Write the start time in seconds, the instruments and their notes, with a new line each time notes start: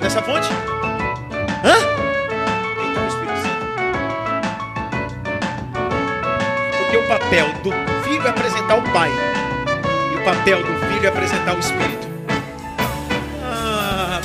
0.00 upright bass A1, steel-string acoustic guitar E3 A3 C#4, trumpet E4, clean electric guitar C#5, kick, closed hi-hat
0.18 clean electric guitar C#5, closed hi-hat
0.27 upright bass A1
0.33 steel-string acoustic guitar E3 A3 C#4, trumpet G#4, clean electric guitar E5, closed hi-hat
0.50 upright bass A1, trumpet A4, clean electric guitar A5, snare, closed hi-hat
0.67 upright bass A1, clean electric guitar C#6, closed hi-hat
0.81 steel-string acoustic guitar E3 A3 C#4, clean electric guitar A5, kick, closed hi-hat
0.92 upright bass A2
0.97 upright bass B1, steel-string acoustic guitar A3 D4 F#4, clean electric guitar B4, kick, closed hi-hat
1.08 upright bass B1
1.16 closed hi-hat
1.30 steel-string acoustic guitar A3 D4 F#4, clean electric guitar D5, closed hi-hat
1.40 upright bass G#2
1.48 clean electric guitar A5, snare, closed hi-hat
1.57 upright bass B1
1.64 kick, closed hi-hat
1.79 upright bass G#1, steel-string acoustic guitar A3 D4 F#4, trumpet D5, clean electric guitar D5, closed hi-hat
1.95 upright bass A1, steel-string acoustic guitar E3 A3 C#4, trumpet C#5, clean electric guitar C#5, kick, closed hi-hat
2.14 clean electric guitar C#5, closed hi-hat
2.21 upright bass E2
2.28 steel-string acoustic guitar A3, trumpet A4, clean electric guitar E5, muted steel-string acoustic guitar stroke, closed hi-hat
2.32 steel-string acoustic guitar C#4
2.46 upright bass A1, clean electric guitar A5, snare, closed hi-hat
2.63 upright bass A1, clean electric guitar C#6, closed hi-hat
2.76 steel-string acoustic guitar E3, trumpet A4, clean electric guitar A5, closed hi-hat
2.80 steel-string acoustic guitar A3 C#4
2.87 upright bass F#2
2.95 upright bass F#1, steel-string acoustic guitar A3 C#4 F#4, clean electric guitar C#5, kick, closed hi-hat
3.03 upright bass E1
3.12 closed hi-hat
3.25 upright bass F#1, steel-string acoustic guitar A3 C#4, trumpet G#4, clean electric guitar F#5, closed hi-hat
3.30 steel-string acoustic guitar F#4
3.42 upright bass E2, trumpet A4, clean electric guitar A5, snare, closed hi-hat
3.61 kick, closed hi-hat
3.70 upright bass E1
3.77 steel-string acoustic guitar A3 C#4, trumpet F#4, clean electric guitar F#5, closed hi-hat
3.81 steel-string acoustic guitar F#4
3.86 upright bass C#2
3.93 upright bass A1, steel-string acoustic guitar E3 A3 C#4, trumpet E4, clean electric guitar C#5, kick, closed hi-hat
4.09 clean electric guitar C#5, closed hi-hat
4.18 upright bass A1
4.25 steel-string acoustic guitar E3 A3 C#4, clean electric guitar E5, closed hi-hat
4.42 upright bass A1, clean electric guitar A5, snare, closed hi-hat
4.59 upright bass A1, clean electric guitar C#6, closed hi-hat
4.76 steel-string acoustic guitar E3 A3 C#4, clean electric guitar A5, kick, closed hi-hat
4.83 upright bass A1
4.92 upright bass B1, steel-string acoustic guitar F#3 A3 D4, clean electric guitar B4, kick, closed hi-hat
5.00 upright bass B1
5.09 closed hi-hat
5.25 steel-string acoustic guitar F#3 A3 D4, clean electric guitar D5, closed hi-hat
5.32 upright bass G#2
5.42 clean electric guitar A5, snare, closed hi-hat
5.47 upright bass B1
5.58 kick, closed hi-hat
5.72 upright bass E2, steel-string acoustic guitar F#3, trumpet F#4, clean electric guitar D5, closed hi-hat
5.77 steel-string acoustic guitar A3 D4
5.89 upright bass A1, steel-string acoustic guitar E3, trumpet A4, clean electric guitar C#5, muted steel-string acoustic guitar stroke, kick, closed hi-hat
5.94 steel-string acoustic guitar C#4
6.08 clean electric guitar C#5, closed hi-hat
6.13 upright bass E2
6.22 steel-string acoustic guitar E3 A3 C#4, trumpet C#5, clean electric guitar E5, closed hi-hat
6.37 upright bass A1, clean electric guitar A5, snare, closed hi-hat
6.54 upright bass A1, clean electric guitar C#6, closed hi-hat
6.70 steel-string acoustic guitar E3 A3 C#4, trumpet C#5, clean electric guitar A5, closed hi-hat
6.78 upright bass F#2
6.87 upright bass F#1, steel-string acoustic guitar F#3 A3 C#4, clean electric guitar C#5, kick, closed hi-hat
6.96 upright bass E1
7.06 closed hi-hat
7.20 upright bass F#1, steel-string acoustic guitar F#3 A3 C#4, trumpet B4, clean electric guitar F#5, closed hi-hat
7.36 upright bass E2, clean electric guitar A5, snare, closed hi-hat
7.55 kick, closed hi-hat
7.60 upright bass E1
7.68 steel-string acoustic guitar F#3 A3, trumpet A4, clean electric guitar F#5, closed hi-hat
7.72 steel-string acoustic guitar C#4
7.77 upright bass C#2
7.85 upright bass A1, steel-string acoustic guitar E3 A3 C#4, trumpet A4, clean electric guitar C#5, kick, closed hi-hat
8.03 trumpet C#5, clean electric guitar C#5, closed hi-hat
8.11 upright bass A1
8.18 steel-string acoustic guitar E3 A3 C#4, trumpet B4, clean electric guitar E5, closed hi-hat
8.34 upright bass A1, trumpet A4, clean electric guitar A5, snare, closed hi-hat
8.51 upright bass A1, clean electric guitar C#6, closed hi-hat
8.68 steel-string acoustic guitar E3 A3 C#4, clean electric guitar A5, kick, snare, closed hi-hat
8.76 upright bass A1
8.83 upright bass B1, steel-string acoustic guitar A3 D4 F#4, clean electric guitar B4, trumpet B4, kick, closed hi-hat
8.93 upright bass B1
9.02 closed hi-hat
9.18 steel-string acoustic guitar A3 D4 F#4, clean electric guitar D5, closed hi-hat
9.25 upright bass G#2
9.34 clean electric guitar A5, snare, closed hi-hat
9.41 upright bass B1
9.51 kick, closed hi-hat
9.66 upright bass G#1, steel-string acoustic guitar A3 D4, trumpet D5, clean electric guitar D5, closed hi-hat
9.70 steel-string acoustic guitar F#4
9.83 upright bass A1, steel-string acoustic guitar E3 A3 C#4, clean electric guitar C#5, trumpet C#5, kick, closed hi-hat
10.00 clean electric guitar C#5, closed hi-hat
10.08 upright bass E2
10.16 steel-string acoustic guitar E3 A3 C#4, trumpet A4, clean electric guitar E5, closed hi-hat
10.32 upright bass A1, clean electric guitar A5, snare, closed hi-hat
10.49 upright bass A1, clean electric guitar C#6, closed hi-hat
10.63 steel-string acoustic guitar E3 A3 C#4, trumpet A4, clean electric guitar A5, closed hi-hat
10.73 upright bass F#2
10.81 upright bass F#1, steel-string acoustic guitar A3 C#4 F#4, clean electric guitar C#5, kick, closed hi-hat
10.88 upright bass E1
11.00 closed hi-hat
11.12 upright bass F#1, steel-string acoustic guitar A3 C#4 F#4, trumpet G#4, clean electric guitar F#5
11.16 closed hi-hat
11.30 upright bass E2, trumpet A4, clean electric guitar A5, snare, closed hi-hat
11.48 kick, closed hi-hat
11.54 upright bass E1
11.60 steel-string acoustic guitar A3 C#4, clean electric guitar F#5
11.65 steel-string acoustic guitar F#4, trumpet F#4, closed hi-hat
11.71 upright bass G#1
11.79 upright bass A1, steel-string acoustic guitar E3 A3 C#4, trumpet A4, clean electric guitar C#5 E5 A5, kick, snare
12.29 upright bass A1, steel-string acoustic guitar E3 A3 C#4, trumpet A4, clean electric guitar C#5 E5 A5, kick, snare
12.78 upright bass B1, steel-string acoustic guitar F#3 A3 B3, trumpet B4, clean electric guitar B4 D5 F#5, kick, snare
13.10 upright bass B1, steel-string acoustic guitar F#3 A3 B3, trumpet B4, clean electric guitar B4 D5 F#5, kick, snare